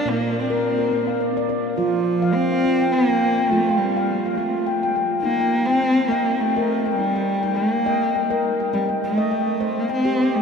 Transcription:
Already playing: D4 D5
0.05 A#2 A#3
0.10 A#3
0.21 C5
0.39 C4
0.50 A#4
0.79 A#4
0.92 A#3
1.07 F5
1.20 D5
1.37 D5
1.49 D5
1.78 F3 F4
2.22 F5
2.33 C4
2.52 F5
2.65 F4
2.81 G5
2.92 A#3 G5
3.10 G5
3.23 G5
3.49 F3 A3 F4
3.69 G5
3.77 G3
3.97 F5
4.26 F5
4.35 A3 F4
4.67 G5
4.83 G5
4.96 G5
5.22 A#3 D#4
5.40 G5
5.65 C4
5.70 G5
5.82 G5
6.08 A#3 D#5 G5
6.40 A3 G5
6.56 A#4 D#5
6.86 G5
6.95 G3 D#4
7.15 G5
7.43 G5
7.55 A#3 G5
7.86 D#5 G5
8.15 G5
8.30 A#4 D#5
8.60 G5
8.73 G3 C4
8.89 G5
9.04 A3
9.18 D#5
9.31 G5
9.60 C5 D#5
9.79 A#3
9.89 C4 G5
10.05 G4 C5
10.35 A3 G5

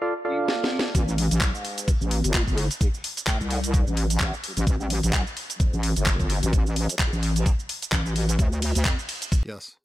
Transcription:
0.02 F4 A4 D5 F5
0.25 F4 A4 D5 F5
0.48 snare
0.64 snare
0.79 snare
0.95 A1, kick, closed hi-hat, cabasa
1.08 cabasa
1.18 open hi-hat
1.31 A1, closed hi-hat, cabasa
1.41 C2, kick, clap, closed hi-hat, cabasa
1.55 cabasa
1.65 open hi-hat
1.78 closed hi-hat, cabasa
1.88 kick, closed hi-hat, cabasa
2.01 A1, cabasa
2.11 open hi-hat
2.24 G1, closed hi-hat, cabasa
2.34 kick, clap, closed hi-hat, cabasa
2.48 kick, cabasa
2.58 open hi-hat
2.71 closed hi-hat, cabasa
2.81 kick, closed hi-hat, cabasa
2.94 cabasa
3.04 open hi-hat
3.17 closed hi-hat, cabasa
3.27 kick, clap, closed hi-hat, cabasa
3.41 C2, cabasa
3.51 open hi-hat
3.64 closed hi-hat, cabasa
3.74 kick, closed hi-hat, cabasa
3.87 A1, cabasa
3.97 open hi-hat
4.10 closed hi-hat, cabasa
4.20 A1, kick, clap, closed hi-hat, cabasa
4.34 cabasa
4.44 open hi-hat
4.57 A1, closed hi-hat, cabasa
4.67 A1, kick, closed hi-hat, cabasa
4.80 cabasa
4.90 open hi-hat
5.03 A1, closed hi-hat, cabasa
5.13 C2, kick, clap, closed hi-hat, cabasa
5.27 cabasa
5.37 open hi-hat
5.50 closed hi-hat, cabasa
5.60 kick, closed hi-hat, cabasa
5.73 A1, cabasa
5.83 open hi-hat
5.96 G1, closed hi-hat, cabasa
6.06 kick, clap, closed hi-hat, cabasa
6.20 kick, cabasa
6.30 open hi-hat
6.43 A1, closed hi-hat, cabasa
6.53 kick, closed hi-hat, cabasa
6.66 cabasa
6.76 open hi-hat
6.89 closed hi-hat, cabasa
6.99 kick, clap, closed hi-hat, cabasa
7.13 A1, cabasa
7.23 open hi-hat
7.36 closed hi-hat, cabasa
7.46 kick, closed hi-hat, cabasa
7.59 cabasa
7.69 open hi-hat
7.82 closed hi-hat, cabasa
7.92 A1, kick, clap, closed hi-hat, cabasa
8.06 cabasa
8.16 open hi-hat
8.29 closed hi-hat, cabasa
8.39 D2, kick, closed hi-hat, cabasa
8.52 cabasa
8.62 open hi-hat, ride
8.75 D2, closed hi-hat, cabasa
8.85 F2, kick, clap, closed hi-hat, cabasa
8.99 cabasa
9.09 open hi-hat, ride
9.22 closed hi-hat, cabasa
9.32 kick, closed hi-hat, cabasa

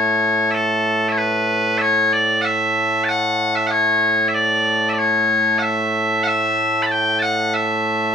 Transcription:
Already playing: A2 A3 C#5
0.51 A4 E5
1.09 C#5 E5
1.18 B4
1.78 C#5 E5
2.13 D5
2.41 E5 F#5
3.04 A5
3.09 F#5
3.56 E5
3.67 C#5 F#5
4.28 E5
4.34 D5
4.89 E5
4.93 D5
4.99 C#5
5.59 E5 F#5
6.24 E5 F#5
6.83 A5 B5
6.91 G5
7.19 F#5 A5
7.54 E5

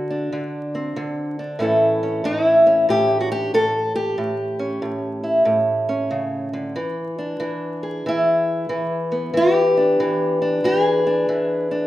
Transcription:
Already playing: D3 F#4
0.10 D4
0.32 D3
0.75 C4
0.96 D3
1.39 D4
1.59 A2 E3 C#4 E4 A4
2.03 C#4
2.24 A2 D#4
2.45 E4
2.66 C#4
2.89 A2 G4
3.10 D#4
3.21 D4 F#4
3.32 G4
3.54 A2 A4
3.95 G4
4.18 A2
4.59 C#4
4.82 A2
5.24 E4
5.45 A2
5.89 C#4
6.11 C#3
6.53 D3
6.76 E3
7.18 D4
7.40 E3
7.83 G#4
8.06 E3 E4
8.69 E3
9.12 B3
9.34 E3 G4
9.77 D4
10.00 E3
10.42 D4
10.64 E3 G4
10.83 G#4
11.07 D4
11.29 E3
11.71 D4

